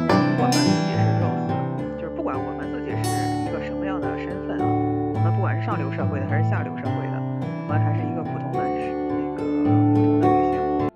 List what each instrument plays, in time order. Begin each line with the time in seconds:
0.09 steel-string acoustic guitar C3 E3 G3 D4 E4, five-string banjo D5
0.38 steel-string acoustic guitar B3
0.52 steel-string acoustic guitar D4
0.65 steel-string acoustic guitar E3 G3
0.93 steel-string acoustic guitar A2
1.21 steel-string acoustic guitar B2
1.49 steel-string acoustic guitar C3
1.78 steel-string acoustic guitar D2 D4
2.33 steel-string acoustic guitar D3 G4
2.62 steel-string acoustic guitar D4
2.89 steel-string acoustic guitar A2 E4
3.04 steel-string acoustic guitar F#4
3.45 steel-string acoustic guitar D2 D4
4.02 steel-string acoustic guitar D3 G4
4.30 steel-string acoustic guitar D4
4.58 steel-string acoustic guitar A2 F#4
5.14 steel-string acoustic guitar A2 E4
5.71 steel-string acoustic guitar E3 E4
5.99 steel-string acoustic guitar G2
6.29 steel-string acoustic guitar A2
6.57 steel-string acoustic guitar B2
6.85 steel-string acoustic guitar C3 D4
7.41 steel-string acoustic guitar E3 E4
7.69 steel-string acoustic guitar A2
7.98 steel-string acoustic guitar B2
8.25 steel-string acoustic guitar C3
8.53 steel-string acoustic guitar D2 F#4
8.81 steel-string acoustic guitar D4
9.09 steel-string acoustic guitar D3
9.38 steel-string acoustic guitar A4
9.65 steel-string acoustic guitar A2
9.95 steel-string acoustic guitar A3
10.22 steel-string acoustic guitar D2 F#4
10.52 steel-string acoustic guitar D4
10.79 steel-string acoustic guitar D3